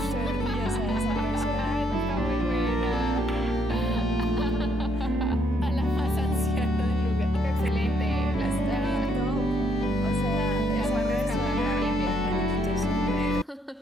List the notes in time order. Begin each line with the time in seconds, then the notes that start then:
Already playing: F#1 F#2 A3 C#4 D4 A4 D5
0.12 B3 D4 B4
0.39 F#3 A4
0.64 F#2 A3 F#4
0.90 A3 B4
1.15 D4 A4
1.41 D5
1.67 D4
1.91 F#3 E4
2.16 A#1 A#2 D4 G4
2.41 F3 F4
2.67 D4 A#4
2.92 C4 A4 D5
3.16 A#3 D4 G4
3.44 A#3
3.69 A#2 A3 F4
3.96 F3
4.24 D4
4.51 D5
4.77 D4
5.04 A#3 C4
5.31 D2 B3
5.58 F#3
5.82 D4 F#4 D5
6.07 A2 A3 G4
6.32 D4 F#4 D5
6.59 F#3
6.84 D2 F#3
7.10 A2
7.35 D4 A4 D5
7.59 F#3 G3 G4
7.84 A3 D4 F#4 D5
8.10 A2 D4
8.34 G1 G2 C#4 E4
8.58 A3 D4
8.84 D4 E4 D5
9.09 D3 B3 F#4
9.34 D4 G4 D5
9.60 A3
9.84 G2 G3 B4
10.10 D3
10.33 D4 D5
10.58 A3
10.82 B3 D4 D5
11.07 D3
11.32 F#1 F#2 D4 A4
11.57 A3 B4
11.82 D4 A4 D5
12.06 F#3 F#4
12.31 D4 E4 F#4 D5
12.57 A3 G4
12.82 F#2 D4 A4
13.06 F#3 B4
13.31 D4 D5